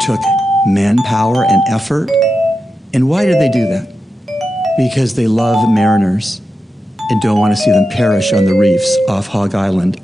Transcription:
vibraphone
Already playing: A5
0.24 G5
0.39 G5
0.98 A5
1.35 G5
1.49 G5
2.08 C#5
2.22 E5
3.18 C5
3.33 E5
3.55 D5
4.28 D5
4.41 F#5
4.65 E5
5.38 F#5
5.54 A5
5.77 G5
6.99 A5
7.22 G#5
7.36 F#5
7.60 D#5
7.74 F5
7.97 D#5
8.11 C#5
8.34 B4
8.49 C5

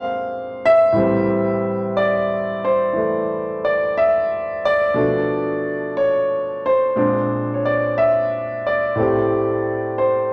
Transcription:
grand piano
Already playing: A#2 G#3 A#3 C4 D4 F5
0.65 E5
0.92 A2 E3 G3
0.97 C4
1.97 D5
2.64 C5
2.93 E3 A3
3.65 D5
3.97 E5
4.65 D5
4.94 B2 F3 A3 D4
5.97 C#5
6.66 C5
6.96 A#2 G#3 C4 D4
7.54 C#5
7.65 D5
7.98 E5
8.67 D5
8.96 A2 A3 C4
9.01 G4
9.98 C5

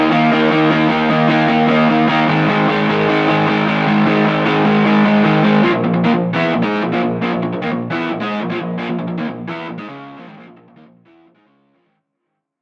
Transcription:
overdriven electric guitar
Already playing: A#3 D#4
0.11 D#3 A#3 D#4
0.31 D#3 A#3 D#4
0.51 D#3 A#3 D#4
0.70 D#3 A#3 D#4
0.89 D#3 A#3 D#4
1.09 D#3 A#3 D#4
1.29 D#3 A#3 D#4
1.48 D#3 A#3 D#4
1.68 D#3 A#3 D#4
1.89 D#3 A#3 D#4
2.08 D#3 A#3 D#4
2.27 G#2 D#3 G#3
2.47 G#2 D#3 G#3
2.68 G#2 D#3 G#3
2.88 G#2 D#3 G#3
3.07 G#2 D#3 G#3
3.28 G#2 D#3 G#3
3.47 G#2 D#3 G#3
3.66 G#2 D#3 G#3
3.87 G#2 D#3 G#3
4.06 G#2 D#3 G#3
4.26 G#2 D#3 G#3
4.45 G#2 D#3 G#3
4.64 G#2 D#3 G#3
4.85 G#2 D#3 G#3
5.05 G#2 D#3 G#3
5.24 G#2 D#3 G#3
5.43 G#2 D#3 G#3
5.63 A#2 F3
5.73 A#2 F3
5.84 A#2 F3
5.94 A#2 F3
6.04 D#3 A#3
6.14 A#2 F3
6.33 E3 B3 E4
6.53 A#2 F3
6.62 G#3 D#4 G#4
6.82 A#2 F3
6.92 A#2 F3
7.03 A#2 F3
7.22 A#2 F3
7.33 A#2 F3
7.43 A#2 F3
7.53 A#2 F3
7.62 D#3 A#3
7.72 A#2 F3
7.90 E3 B3 E4
8.10 A#2 F3
8.20 G#3 D#4 G#4
8.41 A#2 F3
8.50 A#2 F3
8.60 A#2 F3
8.78 A#2 F3
8.89 A#2 F3
8.99 A#2 F3
9.07 A#2 F3
9.18 D#3 A#3
9.27 A#2 F3
9.48 E3 B3 E4
9.69 A#2 F3
9.78 G#3 D#4
9.88 C#3 G#3 C#4
10.17 A#2 F3
10.27 G#2 D#3
10.38 A#2 F3
10.47 A#2 F3
10.57 A#2 F3
10.68 A#2 F3
10.76 D#3 A#3
10.86 A#2 F3
11.05 E3 B3 E4
11.26 A#2 F3
11.35 G#3 D#4
11.45 C#3 G#3 C#4
11.74 A#2 F3
11.85 G#2 D#3

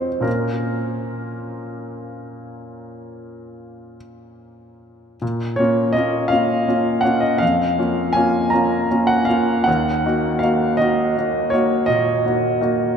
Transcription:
grand piano
Already playing: F2 C4 F4 F#4 C5 C#5
0.21 A#2 A#3 C#4 F4 A#4
5.22 A#2
5.56 A#3 C#4 F4 C#5
5.93 A#3 D#5
5.97 C#4 F4
6.28 A#3 C#4 F5
6.32 F4
6.68 A#3 C#4 F4
7.01 A#3 F#5
7.05 C#4 F4
7.20 D#5
7.38 F2 F5
7.78 A#3 C#4 F4
8.13 A#3 C#4 G#5
8.17 F4
8.50 A#3 C#4 F4 A#5
8.91 A#3 C#4 F4
9.07 F#5
9.25 A#3 C#4 F5
9.29 F4
9.64 D#2 F#5
10.05 A#3 D#4 F#4
10.39 A#3 D#4 F5
10.43 F#4
10.77 A#3 D#4 F#4 D#5
11.17 A#3 D#4 F#4
11.50 A#3 D#4 F#4 C#5
11.86 A#2 D#5
12.25 A#3 D#4 F#4
12.61 A#3 D#4 F#4

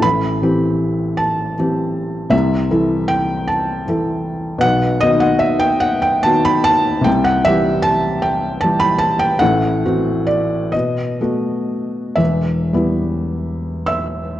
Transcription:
felt piano
0.00 A1 A2 B5
0.42 E3 C4 G4
1.17 A5
1.58 E3 C4 G4
2.30 C2 C3 E5
2.71 E3 E4 A4
3.08 G5
3.47 A5
3.88 E3 E4 A4
4.58 B2 F#5
4.63 B1
5.00 D#3 B3 F#4 D#5
5.20 F#5
5.39 E5
5.59 G5
5.80 F#5
6.02 G5
6.23 D#3 B3 F#4 A5
6.45 B5
6.64 A5
7.01 C3 G5
7.06 C2
7.25 F#5
7.45 E3 G3 G4 E5
7.82 A5
8.22 G5
8.61 E3 G3 G4 A5
8.80 B5
8.98 A5
9.19 G5
9.39 A1 A2 F#5
9.85 E3 C4 F#4
10.26 D5
10.72 B2 D#5
11.21 A3 B3 F#4
12.15 E1 E2 E5
12.73 G3 B3 E4
13.87 E5 E6

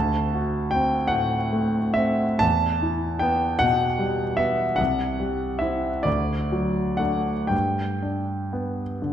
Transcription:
grand piano
Already playing: D2 A5
0.35 F#4
0.71 C4 G5
1.07 A2 F#5
1.52 A3
1.94 C4 E5
2.39 E2 A5
2.82 E4
3.19 B3 G5
3.59 B2 F#5
3.99 G3
4.37 B3 E5
4.76 C2 F#5
5.20 G3
5.59 C4 E4 E5
6.03 D2 D5
6.52 F#3
6.97 A3 D4 F#5
7.47 G2 G5
8.02 D4
8.53 B3
9.02 D3

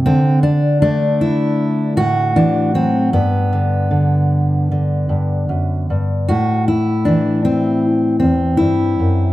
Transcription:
steel-string acoustic guitar
0.06 D3 C4
0.43 D4
0.82 A3 D4
1.21 E4
1.97 A2 F#4
2.36 E3 D4
2.74 F#3 C4
3.13 G2 B3
3.53 D3
3.91 D3
4.72 D3
5.09 G2
5.49 F#2
5.90 G2
6.28 A2 F#4
6.68 E4
7.05 E3 D4
7.45 C4
8.20 E2 C4
8.57 G2 E4
9.00 F#2

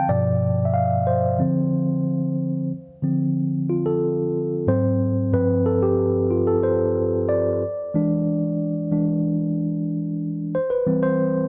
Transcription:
tine electric piano
Already playing: D3 F3 C4 F5 G5 A5
0.08 G2 B2 F3 D5
0.65 E5
0.74 F5
1.07 C5
1.39 D3 F3 C4
3.03 D3 F3 C4
3.70 F4
3.86 A4
4.67 G#2 F#3 C4 C5
5.32 G2 F3 C4 B4
5.66 A4
5.83 G4
6.31 F4
6.47 A4
6.63 C5
7.29 D5
7.94 E3 G#3 D4
8.91 E3 G#3 D4
10.55 C5
10.70 B4
10.86 E3 G3 C4
11.03 C5

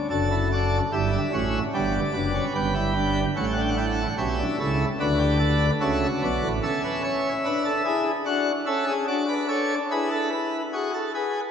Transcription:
pipe organ
0.10 F#1 F#2 D4 A4 A5
0.31 E4
0.53 F#4 D5
0.93 G1 G2 E4 G4 E5
1.13 D4
1.33 A1 A2 C#4 F#4
1.74 G1 G2 B3 G4 D5
2.14 F#1 F#2 D4 B4
2.35 C#4
2.55 G1 G2 B3 G5
2.75 E4
2.95 D4
3.36 A1 A2 C#4 A4 F#5
3.44 G5
3.52 F#5
3.57 D4 G5
3.68 F#5
3.77 E4 G5
3.86 F#5
4.18 B1 B2 C#4 G4 E5
4.39 D4
4.59 C#2 C#3 E4 A4
5.00 D2 D3 F#4 B4 D5
5.19 G4
5.39 A4
5.81 C#2 C#3 F#4 A4 E5
6.23 B1 B2 B4 D5
6.43 A1 A2
6.63 C#4 A4 E5
6.84 B4
7.03 C#5
7.45 D4 B4
7.65 A4
7.85 E4 G#4
8.25 D4 F#4 F#5
8.67 C#4 A4 E5
8.87 G#4
9.08 D4 F#4 D5
9.28 B4
9.48 A4 C#5
9.91 E4 G#4 B4
10.11 A4
10.32 B4
10.73 F#4 G#4
10.94 A4
11.14 G#4 B4

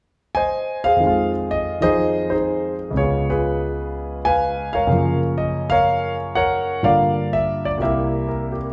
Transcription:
grand piano
0.35 C5 D#5 G#5
0.84 G#4 C5 F5
0.96 F2 D#3
1.04 G#3 F4
1.51 D#5
1.81 D#3 F3 D#4 G#4 C5 D#5
2.30 D#4 G#4 C5
2.91 C#2 C#3
2.97 B3 F4 G#4 C#5
3.02 F4
3.30 F4 G#4 B4
4.25 B4 F5 G#5
4.73 A#4 C#5 F5
4.87 F#2 C#3 A#3
4.92 F3
5.38 D#5
5.70 A#4 C#5 F5
6.35 A#4 C#5 F#5
6.83 G2 D3 A#3 F4 A#4 D5 F5
7.33 E5
7.65 D5
7.78 C2 C3 A#3
7.82 E4 G4 A#4 E5
8.29 A#4
8.52 G4

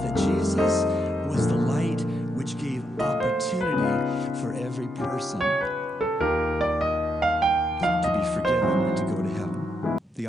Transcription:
grand piano
Already playing: C2 C3 D#3 A#3 F4 F5
0.14 F2 D#3 G3 A3
0.58 D#4 A4 C5 D#5
1.34 A#2 F3 A3
1.39 D3
2.97 A3 F4 D#5
3.20 C5
3.61 B4
3.73 C#3 B3
3.80 D#4 F4
4.98 C#4 F4 G4
5.41 C#5
5.61 B4
6.01 A4
6.20 D#2 D#3 F4 G4 A#4
6.61 D5
6.81 D#5
7.22 F5
7.42 G5
7.81 F3 D#4 F4 F5
8.04 D#5
8.45 C5
8.62 G#2 E3 F#3 C4 F#4
9.83 E3 G#3 B3 E4

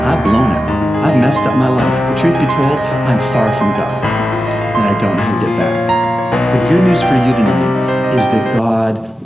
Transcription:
grand piano
Already playing: D#1 D#2 A#2 G4 D#5
0.11 G5
0.25 C#6
0.39 G5
0.54 D#5
0.68 G#2
0.81 D#3
0.94 G#4
1.09 D#5
1.22 G#5
1.36 C6
1.50 G#5
1.65 D#5
1.78 C2 C3
1.93 C4
2.08 G#4
2.20 D#5
2.35 G#5
2.49 C6
2.63 G#5
2.77 D#5
2.92 C3
3.06 C4
3.19 G#4
3.34 D#5
3.48 G#5
3.61 C6
3.75 G#5
3.89 D#5
4.03 A1 A2
4.18 A3
4.33 F4
4.47 D#5
4.61 F5
4.75 C6
4.89 F5
5.03 D#5
5.18 A#2
5.33 F3
5.47 F4
5.61 C#5
5.75 F5
5.89 A#5
6.04 F5
6.18 C#5
6.32 B1 B2
6.47 B3
6.61 F4
6.75 D5
6.88 F5
7.02 G5
7.17 F5
7.31 D5
7.46 C3
7.61 G3
7.75 D#4
7.88 C5
8.04 D#5
8.18 G5
8.32 D#5
8.46 C5

